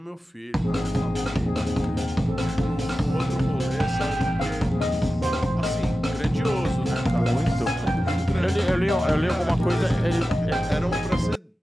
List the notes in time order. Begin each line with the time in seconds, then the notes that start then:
0.54 G#1, kick, closed hi-hat
0.64 C4 D#4 G#4
0.74 C4 D#4 G#4, cross-stick, closed hi-hat
0.85 closed hi-hat
0.94 C4 D#4 G#4, kick, closed hi-hat
1.14 C4 D#4 G#4, closed hi-hat
1.26 cross-stick, closed hi-hat
1.35 D#2, kick, closed hi-hat
1.46 C4 D#4 G#4
1.56 cross-stick, closed hi-hat
1.66 C4 D#4 G#4, closed hi-hat
1.76 C4 D#4 G#4, kick, closed hi-hat
1.96 C4 D#4 A#4, closed hi-hat
2.07 closed hi-hat
2.17 A1, kick, closed hi-hat
2.28 C4 F4 A4
2.37 C4 F4 A4, cross-stick, closed hi-hat
2.48 closed hi-hat
2.58 C4 F4 A4, kick, closed hi-hat
2.78 C4 F4 A4, closed hi-hat
2.89 cross-stick, closed hi-hat
2.99 C2, kick, closed hi-hat
3.08 C4 F4 A4
3.20 cross-stick, closed hi-hat
3.28 C4 F4 A4, closed hi-hat
3.39 C4 F4 A4, kick, closed hi-hat
3.59 C4 F4 C5, closed hi-hat
3.70 closed hi-hat
3.79 G#1 G5, kick, crash
3.87 G5
3.94 G5
3.99 C4 D#4 G#4 G5, cross-stick, closed hi-hat
4.09 G5, closed hi-hat
4.16 C4 D#4 A#4 G5
4.21 G5, kick, closed hi-hat
4.40 C4 D#4 G#4 F5, cross-stick, closed hi-hat, low conga
4.52 closed hi-hat
4.61 D#2, kick, closed hi-hat, high conga
4.71 C4 D#4 G#4, high conga
4.80 C4 D#4 G#4 D#5, cross-stick, closed hi-hat, low conga
4.92 closed hi-hat, high conga
5.01 C4 D#4 F4, kick, closed hi-hat
5.21 C4 D#4 G4 C5, closed hi-hat, low conga
5.33 cross-stick, closed hi-hat
5.43 A1 C5, kick, closed hi-hat
5.62 C4 F4 A4 D#5, cross-stick, closed hi-hat
5.73 closed hi-hat
5.83 C4 F4 C5, kick, closed hi-hat
6.03 C4 F4 A4, cross-stick, closed hi-hat, low conga
6.14 closed hi-hat
6.24 C2, kick, closed hi-hat, high conga
6.35 C4 F4 A4, high conga
6.44 C4 F4 A4, cross-stick, closed hi-hat, low conga
6.55 closed hi-hat
6.65 C4 F4 C5, kick, closed hi-hat
6.85 C4 F4 A4, closed hi-hat, low conga
6.96 cross-stick, closed hi-hat
7.05 A#1 F5, kick, closed hi-hat
7.14 F5
7.22 F5
7.26 C#4 F4 A#4 F5, cross-stick, closed hi-hat
7.36 F5, closed hi-hat
7.44 C#4 F4 A#4 F5, kick, closed hi-hat
7.52 F5
7.66 C#4 F4 A#4 G#5, cross-stick, closed hi-hat, low conga
7.77 closed hi-hat
7.86 F2 G5, kick, closed hi-hat, high conga
7.97 C#4 F4 A#4, high conga
8.07 C#4 F4 A#4 F5, cross-stick, closed hi-hat, low conga
8.18 closed hi-hat, high conga
8.28 C#4 F4 A#4, kick, closed hi-hat
8.48 C#4 F4 A#4, closed hi-hat, low conga
8.58 cross-stick, closed hi-hat
8.67 D#2 C#5, kick, closed hi-hat
8.88 D#4 G4 A#4 D#5, cross-stick, closed hi-hat
8.99 closed hi-hat
9.08 D#4 G4 C#5, kick, closed hi-hat
9.28 D#4 G4 C#5, cross-stick, closed hi-hat, low conga
9.40 closed hi-hat
9.50 A#1, kick, closed hi-hat, high conga
9.59 D#4 G4 A#4, high conga
9.69 D#4 G4 A#4 D#5, cross-stick, closed hi-hat
9.80 closed hi-hat, high conga
9.89 D#4 G4 A#4 F5, kick, closed hi-hat
10.01 high conga
10.10 D#4 G4 A#4, closed hi-hat, low conga
10.21 cross-stick, closed hi-hat
10.30 G#1 D#5, kick, closed hi-hat
10.50 D#4 G#4 C5 G5, cross-stick, closed hi-hat
10.63 closed hi-hat
10.70 D#4 G#4 C5, kick, closed hi-hat
10.91 D#4 G#4 D#5 G#5, cross-stick, closed hi-hat, low conga
11.03 closed hi-hat
11.12 D#2 C6, kick, closed hi-hat, high conga
11.22 D#4 G#4 C5, high conga
11.32 D#4 G#4 C5, cross-stick, closed hi-hat, low conga